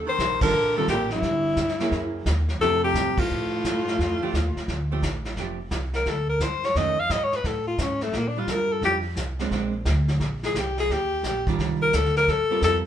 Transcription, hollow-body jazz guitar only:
0.42 D#3 G3 D4 F4
0.77 D#3 G3 D4 F4
1.81 F#3 A#3 E4 G#4
2.62 F3 A3 D4 G4
4.23 F3 A3 D4 G4
4.92 F3 A3 D4 G4
5.39 F3 A3 D4 G4
6.77 D#3 A3 C#4
8.37 G3 D4 F4
8.84 G3 D4 F4
9.40 G#3 C4 D4
9.53 G#3 C4 D4
11.48 D#3 G3 D4 F4
12.51 G3 C4 F4 A#4

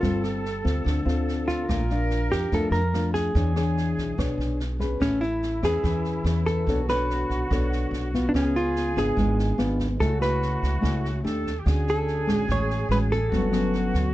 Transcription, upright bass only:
0.03 G1
0.65 D2
0.86 D2
1.06 D2
1.69 A#1
2.32 F2
2.52 F2
2.71 F2
3.35 E2
3.97 B1
4.18 B1
4.38 B1
5.01 A1
5.63 E2
5.84 E2
6.24 E2
6.67 B1
7.30 B1
7.50 B1
7.91 B1
8.34 C#2
8.96 G#1
9.17 G#1
9.58 G#1
10.00 C#2
10.63 C#2
10.83 C#2
11.25 D#2
11.66 D2
12.28 A1
12.49 A1
12.89 A1
13.32 G1
13.94 D2

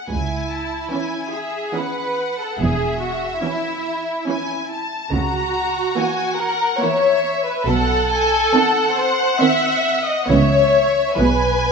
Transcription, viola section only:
0.92 E3 C#4
1.76 E3 C#4
3.44 E3 C#4
4.28 E3 C#4
5.97 E3 A#3
6.83 E3 A#3
8.53 D#3 C4
9.42 D#3 C4
10.30 E3 B3
11.18 E3 G#3

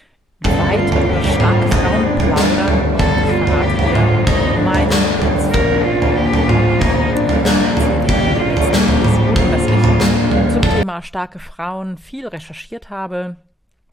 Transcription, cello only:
0.45 A4
0.77 F4
1.09 G4
1.40 F4
1.71 D#4
2.03 D4
2.34 D4
2.98 A4
3.31 F4
3.62 G4
3.93 F4
4.25 D#4
4.56 D4
4.88 D4
5.52 A#4
5.84 F4
6.16 G4
6.49 F4
6.79 D#4
7.12 D4
7.44 D4
8.07 G4
8.39 F4
8.71 G4
9.35 F4
10.64 A4

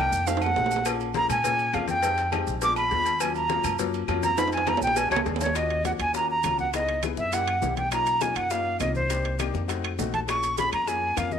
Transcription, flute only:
Already playing: G5
0.27 F5
0.42 F#5
1.16 A#5
1.31 G#5
1.74 F5
1.89 G5
2.63 D6
2.77 B5
3.21 G#5
3.36 A#5
4.24 A#5
4.39 B5
4.53 G#5
4.68 A#5
4.83 G5
4.97 G#5
5.11 C#5
5.41 C#5
5.56 D#5
5.86 F#5
6.01 G#5
6.16 A#5
6.31 A#5
6.60 F#5
6.75 D#5
7.18 E5
7.34 F#5
7.78 G5
7.93 A#5
8.22 G#5
8.36 F#5
8.51 F5
8.80 D#5
8.96 C5
10.14 A5
10.29 C#6
10.59 B5
10.73 A#5
10.88 G#5
11.18 F5
11.32 D#5

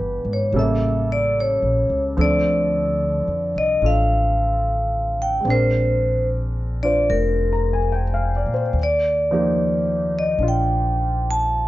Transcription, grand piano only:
Already playing: E3 B3 D4 G4
0.54 C#3 G3 A#3 A4
2.17 D3 F3 C4 A4
3.82 D4 F4 A4
5.41 G#3
5.45 C4 D4
5.52 A#4
6.83 D4 F4 C5
7.53 A#5
7.73 G#5
7.92 G5
8.14 F5
8.36 D5
8.54 C5
9.31 F3 A#3 D#4 G4
10.40 D4 F4

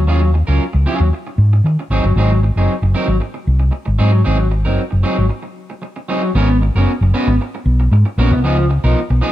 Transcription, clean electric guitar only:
0.07 F#3 C#4 F4 G#4
0.22 muted clean electric guitar stroke
0.34 muted clean electric guitar stroke
0.47 F#3 C#4 F4 A#4
0.73 muted clean electric guitar stroke
0.86 F#3 C#4 F4 G#4
1.01 muted clean electric guitar stroke
1.13 muted clean electric guitar stroke
1.27 muted clean electric guitar stroke
1.53 muted clean electric guitar stroke
1.66 muted clean electric guitar stroke
1.79 muted clean electric guitar stroke
1.91 F#3 C4 D#4 G#4
2.05 muted clean electric guitar stroke
2.17 F#3 C4 D#4 G#4
2.32 muted clean electric guitar stroke
2.43 muted clean electric guitar stroke
2.57 F#3 C4 D#4 G#4
2.83 muted clean electric guitar stroke
2.95 F#3 C4 D#4 A#4
3.08 muted clean electric guitar stroke
3.20 muted clean electric guitar stroke
3.34 muted clean electric guitar stroke
3.60 muted clean electric guitar stroke
3.71 muted clean electric guitar stroke
3.86 muted clean electric guitar stroke
3.99 F#3 C4 D#4 G#4
4.12 muted clean electric guitar stroke
4.24 F#3 C4 D#4 G#4
4.39 muted clean electric guitar stroke
4.51 muted clean electric guitar stroke
4.65 F#3 C4 D#4 A#4
4.91 muted clean electric guitar stroke
5.03 F#3 C4 D#4 G#4
5.17 muted clean electric guitar stroke
5.29 muted clean electric guitar stroke
5.43 muted clean electric guitar stroke
5.70 muted clean electric guitar stroke
5.82 muted clean electric guitar stroke
5.96 muted clean electric guitar stroke
6.09 F#3 C4 D#4 G#4
6.23 muted clean electric guitar stroke
6.35 B3 C#4 F#4 A#4
6.49 muted clean electric guitar stroke
6.62 muted clean electric guitar stroke
6.76 B3 C#4 F#4 A#4
7.03 muted clean electric guitar stroke
7.14 B3 C#4 F#4 B4
7.28 muted clean electric guitar stroke
7.41 muted clean electric guitar stroke
7.55 muted clean electric guitar stroke
7.80 muted clean electric guitar stroke
7.93 muted clean electric guitar stroke
8.05 muted clean electric guitar stroke
8.19 B3 C#4 F#4 A#4
8.32 muted clean electric guitar stroke
8.44 F3 B3 D#4 G#4
8.58 muted clean electric guitar stroke
8.70 muted clean electric guitar stroke
8.84 F3 B3 D#4 A#4
9.10 muted clean electric guitar stroke
9.21 F3 B3 D#4 G#4

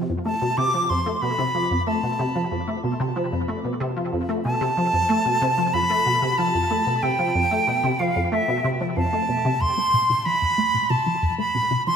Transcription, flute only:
0.26 A5
0.57 D6
0.90 C6
1.22 B5
1.87 A5
4.45 A5
5.74 B5
6.38 A5
7.03 G5
7.99 F5
8.32 E5
8.97 A5
9.61 C6
10.25 B5
10.90 A5
11.38 B5
11.87 C6

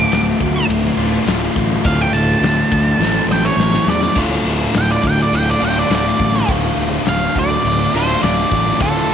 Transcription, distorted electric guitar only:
Already playing: D2 A2 D3 A3 F4
0.98 D2 A2 D3 A3 F4
1.27 D2 A2 D3 A3 F4
1.84 D2 A2 D3 A3 F4
3.00 A2 E3 A3 C4 E4 A4
4.15 D2 A2 D3 A3 F4
5.61 D2 A2 D3 A3 F4
5.89 D2 A2 D3 A3 F4
6.48 D2 A2 D3 A3 F4
7.93 D2 A2 D3 A3 F4
8.21 D2 A2 D3 A3 F4
8.79 D2 A2 D3 A3 F4

